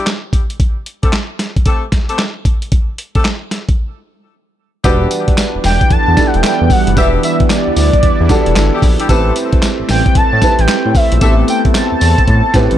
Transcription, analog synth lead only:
5.65 5.93 G5 loud
5.92 6.28 A5 loud
6.27 6.37 F#5 medium
6.35 6.73 G5 loud
6.71 6.97 F#5 loud
6.98 7.10 E5 loud
7.24 7.36 E5 loud
7.51 8.79 D5 loud
9.90 10.18 G5 loud
10.16 10.62 A5 loud
10.60 10.98 G5 loud
10.96 11.22 E5 loud
11.23 11.34 E5 loud
11.50 11.61 G5 loud
11.76 12.78 A5 loud

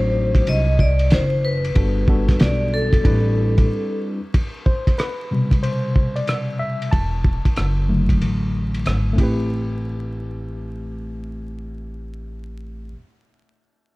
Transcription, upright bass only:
0.00 0.44 A1 loud
0.47 1.13 C2 medium
1.11 1.73 F#1 medium
1.76 2.26 G1 medium
2.29 muted upright bass stroke soft
2.41 3.02 B1 medium
3.05 3.66 A1 loud
6.93 7.43 E1 loud
7.45 muted upright bass stroke soft
7.57 8.18 F#1 medium
8.22 8.83 A1 medium
8.86 9.17 G#1 medium
9.18 12.93 A1 medium

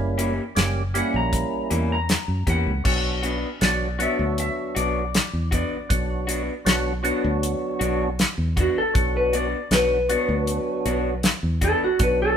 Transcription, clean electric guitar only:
0.18 0.42 E3 medium
0.18 0.42 A#3 medium
0.18 0.42 C#4 medium
0.18 0.41 G4 medium
0.94 1.19 E3 soft
0.94 1.18 A#3 medium
0.94 1.18 C#4 medium
0.94 1.18 G4 medium
1.70 1.95 E3 medium
1.70 1.95 A#3 medium
1.70 1.94 C#4 medium
1.70 1.94 G4 medium
2.47 2.71 E3 medium
2.47 2.71 A#3 medium
2.47 2.70 C#4 medium
2.47 2.70 G4 medium
3.23 3.47 B3 medium
3.23 3.47 D4 medium
3.23 3.46 F#4 medium
3.99 4.23 B3 medium
3.99 4.23 D4 medium
3.99 4.22 F#4 medium
4.75 4.99 B3 medium
4.75 4.99 D4 medium
4.75 4.99 F#4 medium
5.51 5.76 B3 medium
5.51 5.75 D4 medium
5.51 5.75 F#4 medium
6.27 6.52 B3 medium
6.27 6.51 D4 medium
6.27 6.51 F#4 medium
7.04 7.28 B3 medium
7.04 7.28 D4 medium
7.04 7.27 F#4 medium
7.79 8.04 B3 medium
7.79 8.04 D4 medium
7.79 8.03 F#4 medium
8.57 8.81 B3 medium
8.57 8.80 D4 medium
8.57 8.80 F#4 medium
9.33 9.57 B3 medium
9.33 9.57 D4 medium
9.33 9.56 F#4 medium
10.09 10.34 B3 medium
10.09 10.33 D4 medium
10.09 10.33 F#4 medium
10.86 11.10 B3 medium
10.86 11.09 D4 medium
10.86 11.09 F#4 medium
11.61 11.86 B3 medium
11.61 11.85 D4 medium
11.61 11.85 F#4 medium

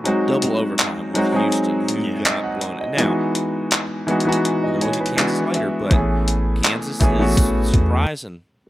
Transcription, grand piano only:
0.04 0.89 F#3 medium
0.04 0.90 G#3 medium
0.04 0.90 C4 medium
0.04 0.91 D#4 medium
0.04 0.91 F#4 medium
1.14 1.29 F#3 medium
1.14 1.29 G#3 medium
1.14 1.30 C4 medium
1.14 1.30 D#4 medium
1.14 1.31 F#4 medium
1.32 2.46 F#3 medium
1.32 2.46 G#3 medium
1.32 2.47 C4 medium
1.32 2.47 D#4 medium
1.32 2.48 G#4 medium
2.26 2.43 D#5 medium
2.44 2.78 F#5 medium
2.81 3.15 D#5 medium
2.97 3.82 E3 medium
2.97 3.83 G#3 medium
2.97 3.83 B3 medium
2.97 3.84 D#4 medium
2.97 3.84 F#4 medium
4.07 4.21 E3 medium
4.07 4.22 G#3 medium
4.07 4.23 B3 medium
4.07 4.23 D#4 medium
4.07 4.23 F#4 medium
4.25 5.15 E3 medium
4.25 5.16 G#3 medium
4.25 5.17 B3 medium
4.25 5.18 D#4 medium
4.25 5.19 F#4 loud
4.64 4.81 D#5 medium
4.82 4.99 C#5 medium
4.82 5.16 G#5 medium
5.00 5.35 B4 medium
5.17 5.76 E3 medium
5.17 5.76 G#3 medium
5.17 5.77 B3 medium
5.17 5.77 D4 medium
5.17 5.78 F#4 medium
5.17 5.52 F#5 medium
5.55 5.89 E5 medium
5.90 6.75 E3 medium
5.90 6.75 A3 medium
5.90 6.76 B3 medium
5.90 6.76 C#4 medium
5.90 6.77 G#4 medium
7.00 7.14 E3 medium
7.00 7.15 A3 medium
7.00 7.15 B3 medium
7.00 7.16 C#4 medium
7.00 7.16 G#4 medium
7.18 8.07 E3 medium
7.18 8.07 A3 medium
7.18 8.07 B3 medium
7.18 8.07 C#4 medium
7.18 8.07 F#4 medium

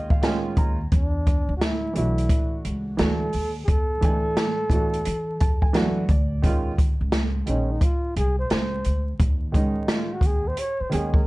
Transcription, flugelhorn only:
0.95 1.53 D4 medium
1.57 1.64 F#4 medium
1.62 1.96 E4 loud
1.97 2.61 E4 loud
3.00 3.59 A4 loud
3.64 3.71 G#4 medium
3.70 6.10 A4 loud
7.49 7.73 C#4 medium
7.71 7.85 D#4 medium
7.83 8.16 F4 medium
8.17 8.37 G#4 medium
8.39 8.50 C5 medium
8.52 9.16 C5 medium
9.91 10.15 F4 medium
10.13 10.28 F#4 medium
10.26 10.49 G#4 medium
10.48 10.61 C5 medium
10.60 10.82 C#5 loud
10.81 10.95 C5 medium
10.93 11.17 G#4 medium
11.15 11.27 A#4 medium

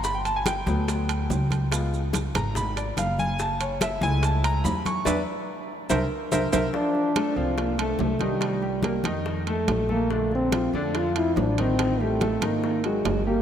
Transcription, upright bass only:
0.00 0.61 G1 medium
0.66 1.26 D2 loud
1.30 2.28 C#2 loud
2.35 2.93 G#1 loud
2.97 3.96 F#1 medium
4.01 4.60 C#2 loud
4.64 5.03 E2 loud
5.06 5.22 E2 loud
5.90 6.06 C2 loud
6.32 6.48 C2 medium
6.53 6.69 C2 medium
7.36 7.96 C2 medium
7.99 8.99 C2 medium
9.04 9.64 F2 loud
9.68 10.67 A#1 medium
10.73 11.33 F2 medium
11.36 12.35 A1 medium
12.41 13.01 G#1 medium
13.05 13.41 G1 medium

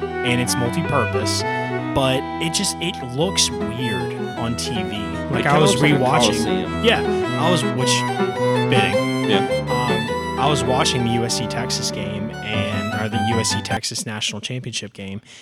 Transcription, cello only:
0.00 0.27 E2 medium
0.29 0.86 F#2 medium
0.85 1.44 G2 medium
1.43 2.01 B2 medium
2.01 3.00 E2 medium
3.21 3.70 E2 medium
3.80 4.28 B2 medium
4.37 4.85 E2 medium
4.95 5.43 E2 medium
5.52 6.00 D#2 medium
6.09 6.57 D#2 medium
6.66 7.14 E2 medium
7.24 7.71 B2 loud
7.81 8.27 B2 loud
8.37 8.84 B2 loud
8.94 9.41 C3 loud
9.50 9.99 D2 medium
10.08 11.25 E2 medium
11.29 11.90 D2 medium
11.92 12.32 D2 medium
12.54 12.62 G2 medium
12.73 12.81 G2 medium
12.93 13.00 G2 medium
13.13 13.20 G2 medium
13.32 13.39 G2 medium
13.51 13.58 G2 medium
13.70 13.77 G2 medium

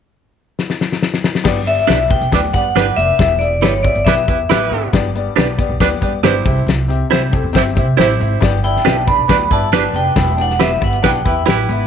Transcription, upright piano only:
1.44 2.06 G2 medium
1.44 1.59 B3 loud
1.44 1.59 G4 medium
1.44 1.60 D5 loud
1.66 1.81 B3 medium
1.66 1.81 G4 medium
1.66 1.82 D5 medium
1.88 2.03 B3 medium
1.88 2.03 G4 soft
1.88 2.04 D5 medium
2.09 2.24 B3 medium
2.09 2.25 G4 medium
2.09 2.25 E5 medium
2.32 2.46 B3 medium
2.32 2.47 G4 medium
2.32 2.47 D5 medium
2.54 2.68 B3 medium
2.54 2.69 G4 medium
2.54 2.69 D5 medium
2.75 2.90 B3 medium
2.75 2.90 G4 medium
2.75 2.91 D5 medium
2.96 3.11 B3 medium
2.96 3.12 G4 medium
2.96 3.13 D5 medium
3.19 3.81 E3 medium
3.19 3.33 B3 medium
3.19 3.34 G4 medium
3.19 3.34 E5 medium
3.40 3.55 B3 medium
3.40 3.56 G4 medium
3.40 3.56 E5 medium
3.62 3.77 B3 medium
3.62 3.77 G4 medium
3.62 3.78 E5 medium
3.84 3.99 B3 medium
3.84 3.99 G4 medium
3.84 3.99 E5 medium
4.06 4.21 B3 medium
4.06 4.21 G4 medium
4.06 4.21 B4 loud
4.27 4.42 B3 medium
4.27 4.42 G4 medium
4.27 4.43 E5 medium
4.49 4.64 B3 medium
4.49 4.65 G4 medium
4.49 4.65 G5 medium
4.71 4.86 B3 medium
4.71 4.86 G4 medium
4.71 4.87 E5 medium
4.93 5.55 G2 medium
4.93 5.08 B3 loud
4.93 5.08 G4 medium
4.93 5.09 D5 loud
5.15 5.30 B3 medium
5.15 5.30 G4 medium
5.15 5.30 D5 medium
5.36 5.51 B3 medium
5.36 5.52 G4 medium
5.36 5.52 D5 medium
5.58 5.73 B3 medium
5.58 5.74 G4 medium
5.58 5.74 D5 medium
5.80 5.95 B3 loud
5.80 5.95 G4 medium
5.80 5.96 D5 loud
6.01 6.16 B3 medium
6.01 6.17 G4 medium
6.01 6.17 D5 medium
6.23 6.38 B3 medium
6.23 6.39 G4 medium
6.23 6.39 D5 medium
6.45 7.07 C3 medium
6.45 6.80 C4 medium
6.45 6.81 G4 medium
6.45 6.81 E5 medium
6.88 7.04 C4 medium
6.88 7.04 G4 medium
6.88 7.04 E5 medium
7.10 7.25 C4 medium
7.10 7.26 G4 medium
7.10 7.26 E5 medium
7.31 7.47 C4 medium
7.31 7.47 G4 medium
7.31 7.48 A4 medium
7.53 7.69 C4 loud
7.53 7.69 G4 medium
7.53 7.69 E5 loud
7.75 7.90 C4 medium
7.75 7.91 G4 medium
7.75 7.91 E5 medium
7.97 8.13 C4 medium
7.97 8.13 G4 medium
7.97 8.13 E5 medium
8.19 8.34 C4 medium
8.19 8.35 G4 medium
8.19 8.35 E5 medium
8.40 9.03 G2 medium
8.40 8.56 B3 loud
8.40 8.56 G4 medium
8.40 8.57 D5 loud
8.63 8.78 B3 medium
8.63 8.78 G4 medium
8.63 8.79 D5 medium
8.84 9.00 B3 medium
8.84 9.00 G4 medium
8.84 9.00 E5 medium
9.06 9.21 B3 medium
9.06 9.22 G4 medium
9.06 9.22 D5 medium
9.28 9.43 B3 medium
9.28 9.44 G4 medium
9.28 9.44 D5 medium
9.50 9.65 B3 medium
9.50 9.66 G4 medium
9.50 9.66 D5 medium
9.72 9.87 B3 medium
9.72 9.88 G4 medium
9.72 9.88 D5 medium
9.95 10.09 B3 medium
9.95 10.10 G4 soft
9.95 10.10 D5 medium
10.16 10.78 E3 medium
10.16 10.31 B3 medium
10.16 10.31 G4 medium
10.16 10.32 E5 medium
10.38 10.53 B3 medium
10.38 10.53 G4 medium
10.38 10.54 D5 medium
10.59 10.74 B3 medium
10.59 10.75 G4 medium
10.59 10.75 E5 medium
10.81 10.96 B3 medium
10.81 10.96 G4 medium
10.81 10.97 E5 medium
11.03 11.18 B3 medium
11.03 11.18 G4 medium
11.03 11.19 F#5 medium
11.25 11.40 B3 medium
11.25 11.40 G4 medium
11.25 11.41 E5 medium
11.46 11.61 B3 medium
11.46 11.62 G4 medium
11.46 11.62 E5 medium
11.69 11.83 B3 medium
11.69 11.84 G4 medium
11.69 11.85 E5 medium

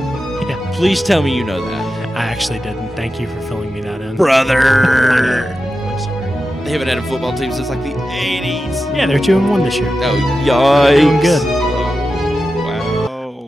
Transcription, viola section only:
0.00 0.15 C#4 medium
0.00 0.16 A4 medium
0.16 0.83 D#4 medium
0.16 0.83 B4 medium
0.84 1.52 E4 medium
0.84 1.54 G#4 medium
1.53 2.20 E4 medium
1.53 2.20 A4 medium
2.24 2.95 D#4 soft
2.24 2.95 A4 soft
2.97 3.66 E4 soft
2.97 3.66 G#4 soft
3.70 3.93 G#4 medium
3.94 4.20 E4 medium
4.20 4.28 B3 soft
4.44 5.12 G#4 medium
5.15 5.84 C#5 medium
5.86 6.56 B4 medium
6.55 7.24 G#4 medium
7.25 8.64 F#4 medium
8.66 10.01 F#4 medium
10.04 10.73 E4 medium
10.72 11.41 A4 medium
11.42 12.11 F#4 medium
12.12 12.79 G#4 medium
12.81 13.07 A4 medium

